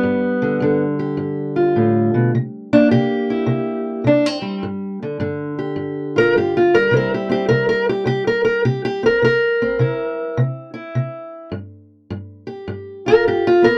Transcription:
steel-string acoustic guitar
Already playing: G3 B3
0.03 G2
0.42 D3
0.60 G2 D3
0.99 G4
1.17 G2
1.56 F4
1.76 A2
2.14 B2
2.35 C3
2.73 A#3 D4
2.91 C3 G4
3.30 E4
3.46 C3
4.04 C3 D4
4.26 C4
4.42 G3
4.63 G2
5.03 D3
5.20 G2 D3
5.59 G4
5.76 G2
6.16 F4 A#4
6.36 G2 G4
6.57 F4
6.74 G3 A#4
6.91 C3 G3 C4 E4
6.97 A#4
7.14 G4
7.29 C4 G4
7.49 C3 A#4
7.69 A#4
7.89 G4
8.06 C3 G4
8.27 A#4
8.45 A#4
8.65 C3 G4
8.85 G4
9.03 C4 A#4
9.22 C3 A#4
9.62 C4
9.79 C3 E4
10.37 C3
10.74 E4
10.95 C3
11.52 G2
12.10 G2
12.47 G4
12.68 G2
13.06 F4 A#4
13.27 G2 G4
13.47 F4
13.62 B3 A#4

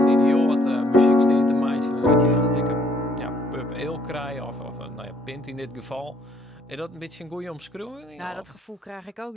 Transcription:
grand piano
Already playing: A#3 C#4 F#4 B4
0.94 A#3 C#4 F#4
2.03 B1 B3 D4 A4

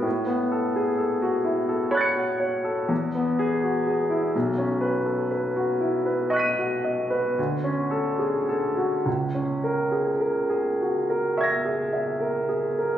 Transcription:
grand piano
0.02 A2
0.26 B3
0.52 A4
0.76 G#4
0.98 A4
1.22 F#4
1.45 E4
1.69 A4
1.91 C#5 B5 F#6
1.97 A6 C#7
2.15 F#4
2.40 C#5
2.64 A4
2.89 E2
3.15 B3
3.39 G#4
3.63 F#4
3.87 G#4
4.10 E4
4.36 B1
4.58 C#4
4.81 B4
5.05 A4
5.31 B4
5.56 F#4
5.81 E4
6.06 B4
6.30 D#5 C#6 F#6
6.36 B6 D#7
6.58 F#4
6.84 D#5
7.10 B4
7.38 D2
7.64 C#4
7.91 A4
8.19 G#4
8.49 A4
8.77 F#4
9.06 C#2
9.35 C#4
9.64 A#4
9.92 G#4
10.21 A#4
10.50 G#4
10.81 F#4
11.10 A#4
11.37 E5 C#6 G#6
11.43 A#6
11.65 G#4
11.93 E5
12.20 A#4
12.49 G#4
12.79 A#4

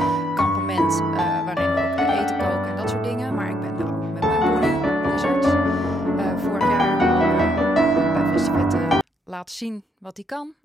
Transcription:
grand piano
Already playing: E3 B3 D4
0.01 B5
0.39 G2 C#6
0.78 E3 A3 E4 B5
1.19 A5
1.57 F#2 D5
1.77 E5
1.98 A3 D4 F#5
2.09 G5
2.18 F#5
2.39 G2 G3 B3 D4 D5
2.83 A2 A4
3.31 F#3 A3 D4
3.79 A2 E3 A3 C#4
4.22 D1 D2 A4 A5
4.42 F#3 A3 D4 F#4 F#5
4.63 D1 D2 E4 E5
4.84 F#3 A3 D4 D5
5.04 D1 D2 D4 D5
5.24 F#3 A3 C#4 D4 C#5
5.44 F#1 F#2 D4 D5
5.65 F#3 A3 D4
5.84 F#1 F#2
6.05 F#3 A3 D4
6.25 F#1 F#2
6.44 F#3 A3 D4
6.61 E1 E2 B4 B5
6.80 G3 B3 D4 G4 G5
7.00 E1 E2 F#4 F#5
7.21 G3 B3 D4 E4 E5
7.39 E1 E2 E4 E5
7.57 G3 B3 D4 D5
7.76 G1 G2 E4 E5
7.96 E3 B3 E4
8.16 G1 G2
8.36 E3 B3 E4
8.54 G1 G2
8.73 E3 B3 E4
8.91 G1 G2 G4 G5

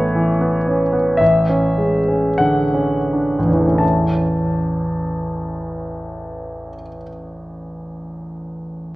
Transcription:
grand piano
Already playing: A1 A3 B3 B4 C#5
0.15 E3
0.41 B3
0.68 C#4
0.93 B3
1.17 A1 E5
1.49 C#4
1.78 G#3
2.08 C#4
2.38 D3 F#5
2.74 C#4
3.13 D4
3.39 A1
3.45 E2 C#4
3.53 E3
3.60 A3
3.67 C#4
3.74 E4 A5

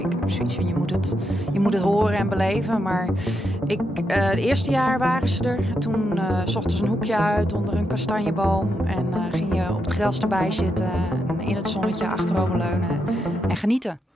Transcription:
analog synth bass
0.05 F3
0.22 G2
0.40 B2
0.58 G2
0.76 D3
0.94 G2
1.12 A#2
1.30 G2
1.48 D3
1.65 A#3
1.84 F3
2.01 G2
2.19 A#2
2.37 G2
2.55 D3
2.73 A#3
2.91 F3
3.08 G2
3.27 A#2
3.44 G2
3.62 D3
3.80 A#3
3.98 F3
4.16 G2
4.33 A#2
4.51 G2
4.69 D3
4.87 A#3
5.04 F3
5.22 G2
5.40 A#2
5.58 G2
5.76 D3
5.94 A#3
6.12 F3
6.30 G2
6.47 A#2
6.65 F2
6.83 C3
7.01 A3
7.19 E3
7.37 F2
7.55 A2
7.73 F2
7.90 C3
8.08 A3
8.26 E3
8.44 F2
8.62 A2
8.80 F2
8.97 C3
9.15 A3
9.33 E3
9.51 F2
9.69 A2
9.87 F2
10.05 C3
10.23 A3
10.40 E3
10.58 F2
10.76 A2
10.94 F2
11.12 C3
11.29 E3
11.47 A2
11.65 A3
11.83 A3
12.01 A3
12.19 F3
12.37 G2
12.55 A#2
12.72 G2
12.90 D3
13.08 A#3
13.25 F3
13.44 G2

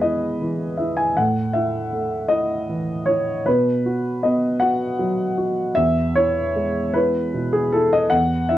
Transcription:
upright piano
Already playing: E2 G#3 E4 G#4 B4
0.01 E4 D#5
0.41 E3
0.77 E4 E5
0.96 G#5
1.16 A2 F#5
1.53 E4 E5
1.93 A3
2.29 E4 D#5
2.70 E3
3.06 E4 C#5
3.46 B2 B4
3.86 F#4
4.23 B3 D#5
4.60 F#4 F#5
4.99 F#3
5.38 F#4
5.75 E2 E5
6.15 E4 C#5
6.56 G#3
6.94 E4 B4
7.34 B2
7.53 G#4
7.72 E4 A4
7.93 D#5
8.10 E2 F#5
8.49 E4 E5

